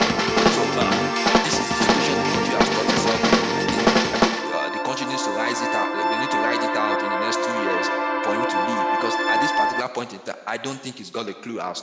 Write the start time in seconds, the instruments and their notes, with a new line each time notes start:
Already playing: string section A#3 F4 G4 A4, synth texture A5
0.01 snare
0.10 detuned saw bass G1, kick, open hi-hat
0.18 snare
0.27 kick, open hi-hat
0.36 detuned saw bass D1, snare
0.46 snare, open hi-hat
0.54 snare
0.63 detuned saw bass G1, open hi-hat
0.72 closed hi-hat
0.81 kick, open hi-hat
0.91 snare
1.00 open hi-hat
1.16 open hi-hat
1.26 snare
1.35 snare, open hi-hat
1.44 snare
1.53 detuned saw bass G1, string section A#4, kick, open hi-hat
1.71 kick, open hi-hat
1.80 detuned saw bass D1, snare
1.89 snare, open hi-hat
1.98 snare
2.07 detuned saw bass G1, open hi-hat
2.25 open hi-hat
2.34 kick
2.43 open hi-hat
2.52 detuned saw bass G1
2.60 snare, open hi-hat
2.71 snare
2.79 open hi-hat
2.88 snare
2.96 detuned saw bass G1, kick, open hi-hat
3.06 snare
3.14 kick, open hi-hat
3.23 detuned saw bass D1, snare
3.32 snare, open hi-hat
3.42 snare
3.50 detuned saw bass G1, open hi-hat
3.60 closed hi-hat
3.68 kick, open hi-hat
3.78 snare
3.87 snare, open hi-hat
3.95 snare, open hi-hat
4.04 detuned saw bass D2, kick, open hi-hat
4.14 snare
4.22 snare, open hi-hat
4.32 snare
4.40 string section D4 E4 F4 C5, synth texture A5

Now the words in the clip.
So, but this is the situation the country has got itself in. I think every, uh, the country needs to rise it out. They need to ride it out in the next two years for him to leave. Because at this particular point in time, I don't think he's got a clue as